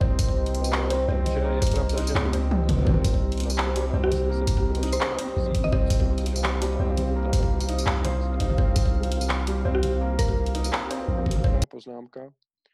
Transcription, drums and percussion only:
0.01 kick loud
0.19 kick loud
0.19 closed hi-hat medium
0.19 tambourine medium
0.29 kick medium
0.46 closed hi-hat soft
0.55 closed hi-hat medium
0.64 tambourine medium
0.73 clap loud
0.90 closed hi-hat medium
1.26 closed hi-hat medium
1.26 mid tom soft
1.62 kick loud
1.62 closed hi-hat medium
1.62 tambourine medium
1.67 closed hi-hat medium
1.71 kick medium
1.71 closed hi-hat medium
1.76 closed hi-hat soft
1.89 closed hi-hat soft
1.89 tambourine soft
1.98 closed hi-hat medium
2.07 tambourine medium
2.15 clap loud
2.15 high tom medium
2.25 high tom medium
2.33 closed hi-hat medium
2.51 mid tom medium
2.69 kick medium
2.69 closed hi-hat medium
2.69 mid tom medium
2.79 mid tom medium
2.81 mid tom soft
2.83 mid tom medium
2.85 kick loud
2.85 mid tom medium
2.87 mid tom medium
2.89 mid tom medium
2.92 mid tom medium
2.94 mid tom medium
3.04 kick loud
3.04 closed hi-hat medium
3.04 tambourine medium
3.14 kick medium
3.32 closed hi-hat soft
3.38 closed hi-hat soft
3.40 closed hi-hat medium
3.43 closed hi-hat soft
3.50 tambourine medium
3.58 clap loud
3.76 closed hi-hat medium
4.12 closed hi-hat medium
4.12 mid tom soft
4.47 kick loud
4.47 closed hi-hat medium
4.47 tambourine medium
4.57 kick medium
4.75 closed hi-hat soft
4.83 closed hi-hat medium
4.92 tambourine medium
5.01 clap loud
5.19 closed hi-hat medium
5.50 mid tom soft
5.55 kick medium
5.55 closed hi-hat medium
5.64 mid tom medium
5.72 kick loud
5.90 kick loud
5.90 closed hi-hat medium
5.90 tambourine medium
6.00 kick medium
6.18 closed hi-hat soft
6.26 closed hi-hat medium
6.36 tambourine medium
6.44 clap loud
6.62 closed hi-hat medium
6.97 closed hi-hat medium
6.97 mid tom soft
7.33 kick loud
7.33 closed hi-hat medium
7.33 tambourine medium
7.43 kick medium
7.60 closed hi-hat soft
7.60 tambourine soft
7.69 closed hi-hat medium
7.78 tambourine medium
7.87 clap loud
8.05 closed hi-hat medium
8.05 mid tom soft
8.40 kick medium
8.40 closed hi-hat medium
8.50 mid tom medium
8.58 kick loud
8.76 kick loud
8.76 closed hi-hat medium
8.76 tambourine medium
8.86 kick medium
9.03 closed hi-hat soft
9.12 closed hi-hat medium
9.21 tambourine medium
9.29 clap loud
9.47 closed hi-hat medium
9.83 closed hi-hat medium
9.83 mid tom soft
10.19 kick loud
10.19 closed hi-hat medium
10.19 tambourine medium
10.29 kick medium
10.46 closed hi-hat soft
10.55 closed hi-hat medium
10.64 tambourine medium
10.73 clap loud
10.91 closed hi-hat medium
11.26 kick medium
11.26 mid tom soft
11.31 closed hi-hat medium
11.36 mid tom medium
11.44 kick loud

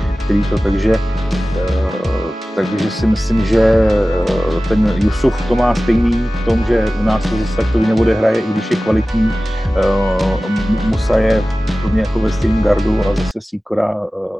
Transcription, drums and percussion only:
0.03 kick medium
0.20 ride medium
0.41 snare soft
0.57 kick loud
0.57 ride medium
0.94 ride medium
1.15 snare soft
1.31 snare loud
1.31 open hi-hat medium
1.52 snare soft
1.68 snare medium
1.68 ride medium
1.89 snare soft
2.04 kick loud
2.04 ride medium
2.42 ride medium
2.63 snare soft
2.79 snare loud
2.79 ride medium
2.99 kick medium
3.16 ride medium
3.37 snare soft
3.53 ride medium
3.73 kick loud
3.90 ride medium
4.27 snare loud
4.27 ride medium
4.49 snare soft
4.64 snare medium
4.64 ride medium
4.86 snare medium
5.01 kick loud
5.01 ride medium
5.21 ride soft
5.38 snare soft
5.38 ride medium
5.59 ride soft
5.75 snare loud
5.75 ride loud
5.95 kick medium
6.12 ride medium
6.34 snare soft
6.49 kick loud
6.49 ride medium
6.87 ride medium
7.08 snare soft
7.23 snare loud
7.23 open hi-hat medium
7.45 snare soft
7.60 snare medium
7.60 ride medium
7.82 snare soft
7.97 kick loud
7.97 ride medium
8.35 ride medium
8.56 snare medium
8.71 snare loud
8.71 ride medium
8.91 kick medium
9.08 ride medium
9.30 snare soft
9.46 ride medium
9.65 kick loud
9.82 ride medium
10.19 snare loud
10.19 ride medium
10.41 snare soft
10.56 snare medium
10.56 ride medium
10.78 snare medium
10.93 kick loud
10.93 ride medium
11.13 ride soft
11.30 snare soft
11.30 ride medium
11.50 ride soft
11.67 snare loud
11.67 ride medium
11.87 kick medium
12.05 ride medium
12.26 snare soft
12.42 kick loud
12.42 ride medium
12.79 ride medium
13.00 snare soft
13.16 snare loud
13.16 open hi-hat medium

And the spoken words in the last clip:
který to, takže Uh, takže si myslím, že uh, ten Jusuf to má stejný v tom, že u nás to zase tak to neodehraje, i když je kvalitní. Uh, Musa je pro mě jako ve stejném gardu a zase Sýkora